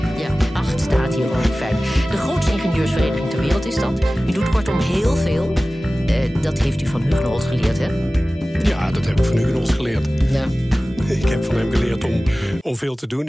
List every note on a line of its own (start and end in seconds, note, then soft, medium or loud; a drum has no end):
0.00 0.12 A1 medium
0.00 0.89 D3 medium
0.00 0.88 E3 medium
0.00 5.02 E3 medium
0.00 5.01 G3 medium
0.00 0.89 B3 medium
0.00 0.88 E4 medium
0.00 5.01 E4 medium
0.00 0.51 F#4 loud
0.00 0.89 G4 medium
0.00 0.90 D5 medium
0.00 0.51 F#5 loud
0.00 closed hi-hat soft
0.04 snare soft
0.15 open hi-hat medium
0.15 muted conga medium
0.28 0.38 G1 medium
0.28 closed hi-hat medium
0.41 kick loud
0.41 snare loud
0.41 clap medium
0.41 high conga medium
0.55 0.64 B1 medium
0.55 0.67 A3 medium
0.55 0.67 A4 medium
0.55 closed hi-hat soft
0.65 0.78 F#1 medium
0.65 0.75 B3 medium
0.65 0.75 B4 medium
0.65 open hi-hat medium
0.65 high conga medium
0.74 0.83 C4 medium
0.74 0.83 C5 medium
0.81 0.90 G1 medium
0.81 0.92 D4 medium
0.81 0.93 D5 loud
0.81 closed hi-hat soft
0.81 high conga medium
0.90 1.12 A1 loud
0.90 5.01 C3 medium
0.90 2.94 A3 medium
0.90 5.01 A3 medium
0.90 2.94 E4 medium
0.90 4.75 E4 loud
0.90 2.94 G4 medium
0.90 2.95 C5 medium
0.90 4.75 E5 loud
0.90 kick loud
0.90 closed hi-hat medium
0.90 muted conga soft
1.06 closed hi-hat soft
1.19 open hi-hat medium
1.19 muted conga soft
1.32 1.42 A1 medium
1.32 closed hi-hat medium
1.45 kick loud
1.45 snare loud
1.45 clap medium
1.45 high conga medium
1.57 closed hi-hat soft
1.69 1.90 C2 medium
1.69 open hi-hat medium
1.84 closed hi-hat soft
1.95 kick loud
1.95 closed hi-hat medium
1.95 muted conga medium
1.95 low conga medium
2.09 2.19 A1 medium
2.09 snare soft
2.09 closed hi-hat soft
2.21 open hi-hat medium
2.21 muted conga medium
2.21 low conga medium
2.34 2.45 G1 medium
2.34 closed hi-hat medium
2.47 kick loud
2.47 snare loud
2.47 clap medium
2.47 high conga medium
2.60 closed hi-hat soft
2.73 2.93 G1 medium
2.73 open hi-hat medium
2.73 high conga medium
2.87 closed hi-hat soft
2.87 high conga medium
2.97 3.19 A1 loud
2.97 5.00 A3 medium
2.97 5.01 E4 medium
2.97 5.01 G4 medium
2.97 5.02 C5 medium
2.97 kick loud
2.97 closed hi-hat medium
2.97 muted conga medium
3.13 closed hi-hat soft
3.25 open hi-hat medium
3.25 muted conga soft
3.37 3.47 A1 medium
3.37 closed hi-hat medium
3.51 kick loud
3.51 snare loud
3.51 clap loud
3.51 high conga medium
3.64 closed hi-hat soft
3.76 3.96 C2 loud
3.76 3.85 G4 medium
3.76 3.85 A4 medium
3.76 3.85 C5 medium
3.76 open hi-hat medium
3.90 closed hi-hat soft
3.90 low conga medium
4.02 4.11 G4 medium
4.02 4.11 A4 medium
4.02 4.11 C5 loud
4.02 kick loud
4.02 closed hi-hat soft
4.02 muted conga medium
4.15 4.25 B1 medium
4.15 snare soft
4.15 closed hi-hat medium
4.27 open hi-hat medium
4.27 muted conga medium
4.27 low conga medium
4.40 4.51 A1 medium
4.40 4.49 G4 medium
4.40 4.49 A4 medium
4.40 4.49 C5 medium
4.40 closed hi-hat medium
4.53 kick loud
4.53 snare medium
4.53 high conga medium
4.67 4.77 C2 loud
4.67 5.03 G4 loud
4.67 5.03 A4 medium
4.67 5.04 C5 loud
4.80 4.90 E1 medium
4.80 snare medium
4.80 high conga medium
4.93 5.02 F#1 loud
4.93 snare medium
4.93 high conga medium
5.03 5.24 E1 loud
5.03 9.14 D3 medium
5.03 7.06 E3 medium
5.03 7.07 E4 medium
5.03 9.14 E4 medium
5.03 7.07 G4 medium
5.03 7.08 D5 medium
5.03 kick loud
5.03 closed hi-hat medium
5.03 muted conga soft
5.07 9.14 E3 medium
5.07 12.61 G3 medium
5.07 9.14 B3 medium
5.18 closed hi-hat soft
5.31 5.60 E1 loud
5.31 open hi-hat medium
5.31 muted conga soft
5.43 closed hi-hat soft
5.57 kick medium
5.57 snare loud
5.57 clap medium
5.57 high conga medium
5.71 closed hi-hat soft
5.82 6.09 B1 medium
5.82 open hi-hat medium
5.97 closed hi-hat soft
6.08 6.28 A1 medium
6.08 kick loud
6.08 closed hi-hat medium
6.08 muted conga medium
6.08 low conga medium
6.23 snare soft
6.23 closed hi-hat soft
6.35 6.54 G1 medium
6.35 open hi-hat medium
6.35 muted conga medium
6.35 low conga medium
6.48 closed hi-hat medium
6.60 6.79 G1 medium
6.60 kick loud
6.60 snare loud
6.60 clap medium
6.60 high conga medium
6.74 closed hi-hat medium
6.86 7.05 F#1 medium
6.86 open hi-hat soft
6.86 high conga medium
7.00 closed hi-hat soft
7.10 7.31 E1 loud
7.10 9.13 E3 medium
7.10 9.13 E4 medium
7.10 9.13 G4 medium
7.10 9.14 D5 medium
7.10 kick loud
7.10 closed hi-hat medium
7.10 muted conga soft
7.26 closed hi-hat soft
7.37 7.57 E1 loud
7.37 open hi-hat medium
7.37 muted conga soft
7.50 closed hi-hat soft
7.64 7.83 G1 loud
7.64 kick loud
7.64 snare loud
7.64 clap medium
7.64 high conga medium
7.77 closed hi-hat soft
7.89 8.08 B1 loud
7.89 open hi-hat medium
8.03 closed hi-hat soft
8.03 low conga medium
8.14 8.34 E2 medium
8.14 kick loud
8.14 closed hi-hat medium
8.14 muted conga medium
8.29 closed hi-hat soft
8.41 open hi-hat medium
8.41 muted conga medium
8.41 low conga medium
8.54 8.63 D2 medium
8.54 closed hi-hat medium
8.66 kick loud
8.66 snare loud
8.66 clap medium
8.66 high conga medium
8.80 8.89 B1 medium
8.80 closed hi-hat medium
8.92 9.02 F#1 medium
8.92 open hi-hat medium
8.92 high conga medium
9.05 9.18 G1 loud
9.05 closed hi-hat soft
9.16 9.37 A1 loud
9.16 12.61 C3 medium
9.16 12.61 E3 medium
9.16 11.19 A3 medium
9.16 12.61 A3 medium
9.16 11.19 E4 medium
9.16 12.61 E4 medium
9.16 11.20 G4 medium
9.16 11.20 C5 medium
9.16 kick loud
9.16 closed hi-hat medium
9.16 muted conga soft
9.32 closed hi-hat soft
9.44 9.73 A1 loud
9.44 open hi-hat medium
9.56 closed hi-hat soft
9.69 kick loud
9.69 snare loud
9.69 clap medium
9.69 high conga medium
9.83 closed hi-hat soft
9.95 10.21 D2 loud
9.95 open hi-hat medium
10.09 closed hi-hat soft
10.20 10.47 C2 medium
10.20 kick loud
10.20 closed hi-hat medium
10.20 muted conga medium
10.20 low conga medium
10.34 snare soft
10.34 closed hi-hat medium
10.46 10.66 B1 loud
10.46 open hi-hat medium
10.46 muted conga medium
10.46 low conga medium
10.59 closed hi-hat medium
10.71 10.91 B1 medium
10.71 kick loud
10.71 snare loud
10.71 clap medium
10.71 high conga medium
10.86 closed hi-hat soft
10.98 11.18 G1 loud
10.98 open hi-hat medium
10.98 high conga medium
11.12 closed hi-hat soft
11.21 11.43 A1 loud
11.21 12.61 A3 medium
11.21 12.61 E4 medium
11.21 12.61 G4 medium
11.21 12.61 C5 medium
11.21 kick loud
11.21 closed hi-hat medium
11.21 muted conga soft
11.37 closed hi-hat soft
11.49 11.69 A1 medium
11.49 open hi-hat medium
11.49 muted conga soft
11.62 closed hi-hat soft
11.75 11.95 C2 medium
11.75 kick loud
11.75 snare loud
11.75 clap medium
11.75 high conga medium
11.89 closed hi-hat soft
12.00 12.21 E2 medium
12.00 open hi-hat medium
12.14 closed hi-hat soft
12.14 low conga medium
12.26 12.37 A2 medium
12.26 kick loud
12.26 closed hi-hat medium
12.26 muted conga medium
12.40 12.50 G2 medium
12.40 snare soft
12.40 closed hi-hat soft
12.52 open hi-hat medium
12.52 muted conga medium
12.52 low conga medium